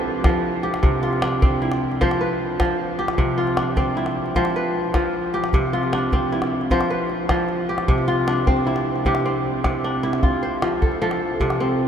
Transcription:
Already playing: kora F3 D4 F4 G4 A4 B4 C5
0.24 kora F3, calabash thump, calabash click
0.63 kora G4, calabash click
0.74 calabash click
0.83 kora C3, calabash thump
1.03 kora F4
1.13 calabash click
1.22 kora D4, calabash click
1.42 kora C4, calabash thump
1.62 kora E4
1.72 calabash click
1.92 calabash click
2.01 kora F3 C5, calabash thump
2.11 calabash click
2.21 kora B4
2.60 kora F3, calabash thump, calabash click
2.99 kora G4, calabash click
3.08 calabash click
3.18 kora C3, calabash thump
3.38 kora F4
3.47 calabash click
3.57 kora D4, calabash click
3.77 kora C4, calabash thump
3.97 kora E4
4.06 calabash click
4.26 calabash click
4.35 kora F3 C5, calabash thump
4.45 calabash click
4.56 kora B4
4.94 kora F3, calabash thump, calabash click
5.34 kora G4, calabash click
5.44 calabash click
5.53 kora C3, calabash thump
5.73 kora F4
5.83 calabash click
5.93 kora D4, calabash click
6.12 kora C4, calabash thump
6.32 kora E4
6.42 calabash click
6.61 calabash click
6.71 kora F3 C5, calabash thump
6.81 calabash click
6.90 kora B4, calabash click
7.10 calabash click
7.29 kora F3, calabash thump, calabash click
7.49 calabash click
7.69 kora G4
7.78 calabash click
7.88 kora C3, calabash thump
7.98 calabash click
8.08 kora F4, calabash click
8.27 kora D4, calabash click
8.38 calabash click
8.47 kora C4, calabash thump
8.57 calabash click
8.67 kora E4, calabash click
8.76 calabash click
8.96 calabash click
9.05 kora C3 G4, calabash thump
9.15 calabash click
9.26 kora C4
9.64 kora C3, calabash thump, calabash click
9.84 kora D4
10.03 kora E4, calabash click
10.13 calabash click
10.23 kora F4, calabash thump, calabash click
10.43 kora C5
10.62 kora F3, calabash click
10.82 kora A4, calabash thump
10.92 calabash click
11.02 kora F3 A4
11.11 calabash click
11.40 kora C3, calabash thump
11.50 calabash click
11.60 kora C4

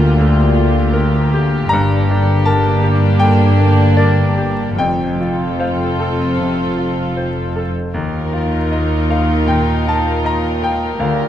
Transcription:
Already playing: grand piano D2 F4 G4 A#4 D5 F5, cello section D2, double bass section D2, harp D3 A#3 D4 F4 G4 A#4, viola section A#3, violin section F4 G4
0.16 grand piano D2, harp D3
0.41 harp D4
0.55 grand piano F4
0.66 harp F4
0.91 harp G4, grand piano A#4
1.17 harp A#4
1.33 grand piano G4
1.43 harp F4
1.69 double bass section G1, harp G2, cello section G2, grand piano G2 A#5, viola section A#3, violin section D4
1.96 harp D3
2.11 grand piano D4
2.21 harp D4
2.44 harp G4, grand piano A#4 A5
2.70 harp A#4
2.84 grand piano G4
2.95 harp D4
3.20 harp G2, grand piano D3 G5
3.45 harp D3
3.60 grand piano D4
3.71 harp D4
3.97 harp G4, grand piano A#4 D5
4.23 harp A#4
4.38 grand piano G4
4.51 harp D4
4.77 double bass section F1, harp F2, cello section F2, grand piano F2 G5, viola section C4, violin section F4 A4
5.06 harp C3
5.20 grand piano F4
5.33 harp F4
5.59 harp A4, grand piano C5 F5
5.86 harp C5
6.00 grand piano A4
6.12 harp F4
6.39 harp F2, grand piano C3
6.65 harp C3
6.78 grand piano F4
6.91 harp F4
7.17 harp A4, grand piano C5
7.43 harp C5
7.56 grand piano A4
7.69 harp F4
7.94 grand piano D#2, double bass section D#2, cello section D#2, harp D#3, viola section D#4, violin section F4 A#4
8.21 harp A#3
8.33 grand piano F4
8.46 harp F4
8.71 harp A#4, grand piano D#5
8.97 harp D#5
9.10 grand piano A#4 F5
9.22 harp F4
9.47 grand piano A#2 G5, harp D#3
9.73 harp A#3
9.86 grand piano F4 A5
9.99 harp F4
10.24 harp A#4, grand piano D#5 A#5
10.50 harp D#5
10.63 grand piano A#4 G5
10.75 harp F4
10.99 grand piano D2 F5, double bass section D2, cello section D2, harp D3, viola section F4, violin section G4

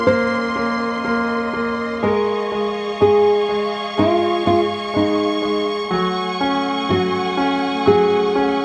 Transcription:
Already playing: grand piano A#3, string section C#4 A#4 C6
0.07 grand piano A#3, nylon-string guitar C5, string section D#5
0.56 grand piano A#3
1.05 grand piano A#3
1.53 grand piano A#3
2.02 grand piano G#3, string section G#4 F5 C#6, nylon-string guitar A#4
2.52 grand piano G#3
3.00 grand piano G#3, nylon-string guitar G#4
3.49 grand piano G#3
3.98 grand piano G#3, nylon-string guitar F4
4.45 grand piano G#3, nylon-string guitar F4
4.94 grand piano G#3, nylon-string guitar D#4
5.42 grand piano G#3
5.91 grand piano F#3, string section A3 F#5 G#5
6.41 grand piano C#4
6.89 grand piano F#3, nylon-string guitar F#4
7.37 grand piano C#4
7.86 grand piano F#3, nylon-string guitar G#4
8.35 grand piano C#4

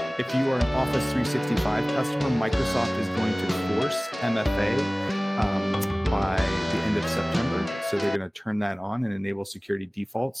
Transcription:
Already playing: clean electric guitar D3 E5, trumpet C#5
0.28 overdriven electric guitar E3 B3 E4 G4, trumpet B4, ride
0.60 picked electric bass D2, overdriven electric guitar F#3 B3 D4 F#4, trumpet A4, clean electric guitar D5, kick, ride
0.93 clean electric guitar C#5, ride
1.24 picked electric bass D3, overdriven electric guitar F#3 B3 D4 F#4, clean electric guitar B4, trumpet B4, ride
1.55 overdriven electric guitar F#3 B3 D4 F#4, trumpet B4, kick, snare, ride
1.89 clean electric guitar C#5, ride
2.21 picked electric bass D2, overdriven electric guitar F#3 B3 D4 F#4, clean electric guitar A4, ride
2.51 picked electric bass F#2, overdriven electric guitar F#3 A3 C#4 F#4, clean electric guitar C#5, trumpet C#5, kick, crash
2.85 ride
3.15 overdriven electric guitar F#3 A3 C#4 F#4, clean electric guitar B4, trumpet F#5, ride
3.48 overdriven electric guitar F#3 A3 C#4 F#4, clean electric guitar A4, trumpet E5, snare, ride
3.81 clean electric guitar E5, ride
4.12 overdriven electric guitar F#3 A3 C#4 F#4, trumpet C#5, ride
4.45 picked electric bass G2, overdriven electric guitar G3 B3 D4 G4, trumpet B4, clean electric guitar D5, kick, ride
4.78 clean electric guitar C#5, ride
5.09 picked electric bass G3, overdriven electric guitar G3 B3 D4 G4, clean electric guitar B4, trumpet D5, ride
5.41 overdriven electric guitar G3 B3 D4 G4, trumpet D5, kick
5.74 clean electric guitar C#6, mid tom
5.90 mid tom
6.05 picked electric bass F2, overdriven electric guitar G3 B3 D4 G4, clean electric guitar A4, kick
6.22 floor tom
6.37 picked electric bass E2, overdriven electric guitar E3 B3 E4 G4, trumpet B4, clean electric guitar D5, kick, splash, crash
6.70 ride
7.01 overdriven electric guitar E3 B3 E4 G4, clean electric guitar C#5, trumpet E5, ride
7.33 overdriven electric guitar E3 B3 E4 G4, clean electric guitar B4, trumpet D5, snare, ride
7.65 trumpet C#5, clean electric guitar E5, ride
7.97 overdriven electric guitar E3 B3 E4 G4, trumpet B4, ride

